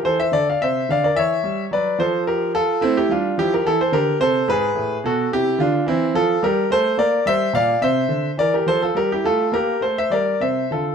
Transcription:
0.03 E3 A4 C5
0.20 C5 E5
0.32 D3 A4 D5
0.50 D5 F5
0.61 C3 C5 E5
0.89 D3 D5 F5
1.04 A#4 D5
1.15 E3 C#5 E5
1.44 G3
1.71 F#3 B4 D5
1.99 F3 A4 C5
2.27 G4 A#4
2.55 F4 A4
2.81 A3 C4 E4
2.97 E4 G4
3.09 G3 D4 F4
3.38 F3 E4 G4
3.54 G4 A#4
3.65 E3 E4 A4
3.81 A4 C5
3.92 D3 G4 A#4
4.20 C3 A4 C5
4.48 G#2 G#4 B4
4.75 A2
5.04 B2 F#4 A4
5.32 C3 E4 G4
5.58 D3 D4 F4
5.86 E3 C4 E4
6.14 F3 F4 A4
6.43 G3 G4 A#4
6.70 A3 A4 C5
6.98 A#3 A#4 D5
7.26 G3 C5 E5
7.53 A#2 D5 F5
7.81 C3 C5 E5
8.09 D3
8.37 E3 A#4 D5
8.54 G4 A#4
8.66 F3 A4 C5
8.83 F4 A4
8.95 G3 G4 A#4
9.12 E4 G4
9.24 A3 F4 A4
9.52 A#3 G4 A#4
9.81 A3 A4 C5
9.98 C5 E5
10.10 G3 A#4 D5
10.40 C3 C5 E5
10.71 D3 F4 A4

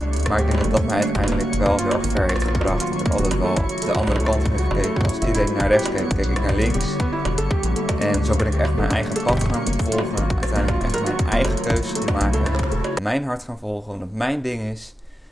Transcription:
Already playing: D3 G3 A3 A#3 C#4 G4 C#5
0.01 C#2 D4, closed hi-hat
0.13 D2, closed hi-hat
0.16 closed hi-hat
0.20 closed hi-hat
0.23 cross-stick, closed hi-hat
0.26 A3, kick, closed hi-hat
0.39 G4, closed hi-hat
0.51 closed hi-hat, high bongo
0.55 high bongo
0.58 high bongo
0.61 G1 A3, closed hi-hat, high bongo
0.77 A3, kick, closed hi-hat
0.90 closed hi-hat
1.02 D4, closed hi-hat
1.15 G1, kick, closed hi-hat, high bongo
1.24 high bongo
1.28 D#1 D#3 F#3 A#3 F4 F#4, closed hi-hat
1.32 high bongo
1.41 F#4, closed hi-hat
1.53 F#1, closed hi-hat
1.66 A#3, kick
1.79 F4, closed hi-hat
1.91 closed hi-hat, high bongo
2.04 G#1 A#3, closed hi-hat
2.10 closed hi-hat
2.17 A#1 F#4, kick
2.29 cross-stick, closed hi-hat
2.36 cross-stick
2.42 A#3, cross-stick
2.48 cross-stick
2.55 A#3, kick, closed hi-hat
2.61 high bongo
2.68 D#1, closed hi-hat
2.80 F4, closed hi-hat
2.93 closed hi-hat
2.99 closed hi-hat
3.06 A#3, kick, closed hi-hat
3.12 closed hi-hat
3.18 D#1 F#4, closed hi-hat
3.25 closed hi-hat
3.31 F#1 C#3 A3 E4, closed hi-hat, high bongo
3.44 A3
3.56 A1 E4, kick, closed hi-hat
3.69 closed hi-hat
3.78 closed hi-hat
3.82 A3, closed hi-hat
3.86 closed hi-hat
3.95 F#4, kick, closed hi-hat, high bongo
3.99 high bongo
4.03 high bongo
4.07 B1, high bongo
4.12 high bongo
4.16 high bongo
4.20 C#2 A3, closed hi-hat
4.26 cross-stick
4.33 A3, closed hi-hat
4.46 kick, closed hi-hat
4.58 F#4, closed hi-hat
4.71 F#1, high bongo
4.84 A3, closed hi-hat
4.96 F#4, kick
5.01 kick
5.05 kick
5.09 closed hi-hat
5.22 F#1 E5, closed hi-hat
5.34 E1 D3 G3 B3 E4 G4, closed hi-hat
5.47 closed hi-hat
5.60 G1 B4, kick, closed hi-hat
5.73 G4
5.79 closed hi-hat
5.86 closed hi-hat, high bongo
5.98 B3, closed hi-hat
6.11 A1 B3, kick, closed hi-hat
6.23 B1, closed hi-hat
6.36 E4, cross-stick, closed hi-hat
6.49 kick, closed hi-hat, high bongo
6.62 B3, closed hi-hat
6.66 closed hi-hat
6.70 closed hi-hat
6.74 E1 G4, closed hi-hat
6.81 closed hi-hat
7.00 B3, kick, closed hi-hat
7.12 E4
7.25 E1, closed hi-hat, high bongo
7.38 G1 A3 A#3 A4, closed hi-hat
7.51 G4, kick
7.63 A#1, closed hi-hat
7.76 A3, closed hi-hat
7.89 A3, kick, closed hi-hat, high bongo
8.02 closed hi-hat
8.14 C#2 D4, closed hi-hat
8.27 D2
8.33 closed hi-hat
8.40 A3, kick, cross-stick, closed hi-hat
8.52 G4, closed hi-hat
8.65 high bongo
8.78 G1 A3
8.90 D4, kick, closed hi-hat
9.03 closed hi-hat
9.12 closed hi-hat
9.16 A4, closed hi-hat
9.20 closed hi-hat
9.29 G1 G4, kick, closed hi-hat, high bongo
9.33 kick
9.37 kick
9.41 D#1 D#3 F#3 F4 F#4, kick, closed hi-hat
9.45 kick
9.50 kick
9.54 A#3, closed hi-hat
9.67 F#1 A#3, closed hi-hat
9.73 closed hi-hat
9.79 kick, closed hi-hat
9.86 closed hi-hat
9.92 F4, closed hi-hat
9.98 high bongo
10.17 G#1 A#3, closed hi-hat
10.30 A#1 F#4, kick, closed hi-hat
10.43 cross-stick, closed hi-hat
10.56 A#3, closed hi-hat
10.68 F4, kick, closed hi-hat, high bongo
10.81 D#1, closed hi-hat
10.90 closed hi-hat
10.94 A#4, closed hi-hat
10.98 closed hi-hat
11.06 F#4, closed hi-hat
11.19 kick, closed hi-hat
11.32 D#1 A#3, closed hi-hat
11.44 F#1 C#3 A3 E4 F#4, closed hi-hat, high bongo
11.57 closed hi-hat
11.64 closed hi-hat
11.70 A1 E4, kick, closed hi-hat
11.76 closed hi-hat
11.83 closed hi-hat
11.89 closed hi-hat
11.95 A3, closed hi-hat
12.02 closed hi-hat
12.08 F#4, kick, closed hi-hat, high bongo
12.21 B1, closed hi-hat
12.33 C#2 A3, closed hi-hat
12.46 E4, cross-stick, snare, closed hi-hat
12.55 snare
12.59 kick, closed hi-hat
12.63 snare
12.72 E1 A4, closed hi-hat
12.84 C#5, closed hi-hat, high bongo

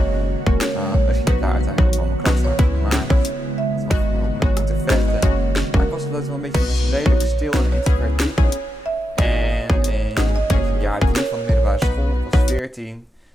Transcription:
Already playing: F#1 C#3 G#3 A#3 C#4 F#4
0.46 E1 G#3 A#3 C#4 F#4 A#4, kick
0.61 C#5, snare, closed hi-hat
0.94 A#1 C#5
1.27 B1 D#3 F#3 B3 D#4 F#4 B4, kick, closed hi-hat
1.78 A#1 F#3 B3 D#4 F#4 C#5, kick
1.93 closed hi-hat
2.26 B1 F#3 B3 D#4 F#4 B4, snare
2.44 C#5
2.59 C#2 C#3 G#3 B3 C#4 E4 B4, kick, closed hi-hat
2.92 snare
3.10 A#1 G#3 B3 C#4 E4 C#5, kick
3.25 closed hi-hat
3.58 E5
3.90 G#1 D#3 G#3 B3 D#4 F#4 D#5, kick, closed hi-hat
4.42 G#1 G#3 B3 D#4 F#4 C#5, kick
4.57 cross-stick, closed hi-hat
4.90 G#1 G#3 B3 D#4 F#4 D#5, snare
5.08 D#5
5.22 F#1 C#3 G#3 A#3 C#4 F#4 C#5, kick, closed hi-hat
5.56 snare
5.74 E1 G#3 A#3 C#4 F#4 A#4, kick
6.54 B1 F#3 B3 D#4 F#4 B4, kick, closed hi-hat, crash
7.06 A#1 F#3 B3 D#4 F#4 C#5, kick
7.20 closed hi-hat
7.53 B1 F#3 B3 D#4 F#4 B4, snare
7.72 C#5
7.86 C#2 B3 C#4 E4 G#4 B4, kick, closed hi-hat
8.20 snare
8.38 A#1 B3 C#4 E4 G#4 C#5, kick
8.52 closed hi-hat
8.86 E5
9.18 G#1 B3 D#4 F#4 G#4 D#5, kick, closed hi-hat
9.70 G#1 B3 D#4 F#4 G#4 C#5, kick
9.84 closed hi-hat
10.17 G#1 B3 D#4 F#4 G#4 D#5, snare
10.36 D#5
10.50 F#1 A#3 C#4 F#4 G#4 C#5, kick, closed hi-hat
11.01 E1 A#3 C#4 F#4 G#4 A#4, kick
11.16 C#5, snare, closed hi-hat
11.49 A#1 C#5
11.82 B1 B3 D#4 F#4 B4, kick, closed hi-hat
12.33 A#1 B3 D#4 F#4 B4 C#5, kick
12.48 closed hi-hat

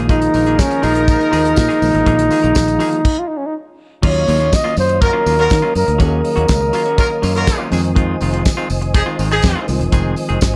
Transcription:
Already playing: A#1 D#3 F3 G#3 A#3 F4 G#4 F5 A#5 D#6
0.09 F3 A#3 D#4 G#4 A#4, kick, closed hi-hat, tambourine
0.22 muted clean electric guitar stroke, closed hi-hat
0.34 A#1 F3 A#3 D#4 A#4, open hi-hat, tambourine
0.46 F3 A#3 D#4 G#4, closed hi-hat
0.59 C#4, kick, snare, tambourine
0.71 muted clean electric guitar stroke, closed hi-hat
0.82 A#1 F3 A#3 D#4 G#4, open hi-hat, tambourine
0.95 muted clean electric guitar stroke, closed hi-hat
1.08 kick, closed hi-hat, tambourine
1.19 muted clean electric guitar stroke, closed hi-hat
1.31 D#2 F3 A#3 D#4 G#4, open hi-hat, tambourine
1.44 muted clean electric guitar stroke, closed hi-hat
1.56 A#2, muted clean electric guitar stroke, kick, snare, tambourine
1.68 F3 A#3 D#4 G#4, closed hi-hat
1.80 A#1 D3 F3 G#3 A#3 F4, open hi-hat, tambourine
1.86 D#3
1.93 A1, muted clean electric guitar stroke, closed hi-hat
2.06 A#1 F3 A#3 D#4 G#4, kick, closed hi-hat
2.18 muted clean electric guitar stroke, closed hi-hat
2.30 F3 A#3 D#4 G#4, open hi-hat, tambourine
2.43 A#1 F3 A#3 D#4 A#4, closed hi-hat
2.55 A#1, kick, snare, tambourine
2.68 muted clean electric guitar stroke, closed hi-hat
2.79 F3 A#3 D#4 G#4, open hi-hat, tambourine
2.92 muted clean electric guitar stroke, closed hi-hat
3.05 kick, crash
3.19 F4
3.28 D#4
3.37 C#4
3.46 D#4
4.02 D#2 D#3 F#3 A#3 C#4 F4 C#5 D#5 F5 D#6, kick, crash, tambourine
4.27 D#2 F#3 A#3 C#4 F4, open hi-hat, tambourine
4.40 F#3 A#3 C#4 F4, closed hi-hat
4.53 D#5, kick, snare, closed hi-hat, tambourine
4.64 F#3 A#3 C#4 F4
4.77 F#2 C5, open hi-hat, tambourine
4.89 muted clean electric guitar stroke, closed hi-hat
5.02 F#3 F4 A#4, muted clean electric guitar stroke, kick, closed hi-hat, tambourine
5.13 F#3 A#3 C#4 F4
5.25 D#2 F#3 A#3 C#4 F4, open hi-hat, tambourine
5.38 F#3 F4 A#4, muted clean electric guitar stroke, closed hi-hat
5.50 D#3, muted clean electric guitar stroke, kick, snare, closed hi-hat, tambourine
5.62 F#3 A#3 C#4 F4
5.75 F#2 A#4, open hi-hat, tambourine
5.87 D2, muted clean electric guitar stroke, closed hi-hat
5.98 D#2 D#3 F#3 A#3 C#4 F#4 G#4 A#4, kick, closed hi-hat, tambourine
6.25 open hi-hat
6.36 D#2 F#3 A#3 C#4 F#4, closed hi-hat
6.48 C#2, muted clean electric guitar stroke, kick, snare, closed hi-hat, tambourine
6.61 muted clean electric guitar stroke
6.73 F#3 A#3 C#4 F4, open hi-hat, tambourine
6.85 F#3 A#3 C#4 F#4, closed hi-hat
6.98 F#3 F4 A#4, kick, closed hi-hat, tambourine
7.10 muted clean electric guitar stroke
7.22 F#2 F#3 A#3 C#4 F4, open hi-hat, tambourine
7.35 F#3 F4 A#4, muted clean electric guitar stroke, closed hi-hat
7.47 kick, snare, closed hi-hat, tambourine
7.59 F#3 A#3 C#4 F4
7.70 F2 D#3 F3 G#3 C4 F4 G#4 C5 G#5, open hi-hat, tambourine
7.84 muted clean electric guitar stroke, closed hi-hat
7.95 D#3 G#3 C4 F4, kick, closed hi-hat
8.21 F1 D#3 G#3 C4 F4, open hi-hat, tambourine
8.33 D#3 G#3 C4 F4, closed hi-hat
8.45 muted clean electric guitar stroke, kick, snare, closed hi-hat, tambourine
8.57 D#3 G#3 C4 F4
8.70 F1, muted clean electric guitar stroke, open hi-hat, tambourine
8.81 muted clean electric guitar stroke, closed hi-hat
8.94 F3 D#4 G#4, muted clean electric guitar stroke, kick, closed hi-hat, tambourine
9.06 D#3 G#3 C4 F4
9.18 G#1 D#3 G#3 C4 F4, open hi-hat, tambourine
9.31 F3 D#4 G#4, muted clean electric guitar stroke, closed hi-hat
9.42 F2, muted clean electric guitar stroke, kick, snare, closed hi-hat, tambourine
9.55 D#3 G#3 C4 F4
9.67 C2 D#3 F3 G#3 C4 F4, muted clean electric guitar stroke, open hi-hat, tambourine
9.80 E1, muted clean electric guitar stroke, closed hi-hat
9.92 F1 D#3 G#3 C4 G#4, kick, closed hi-hat, tambourine
10.16 open hi-hat, tambourine
10.29 F1 D#3 G#3 C4 G#4, closed hi-hat
10.41 G#1, kick, snare, closed hi-hat, tambourine

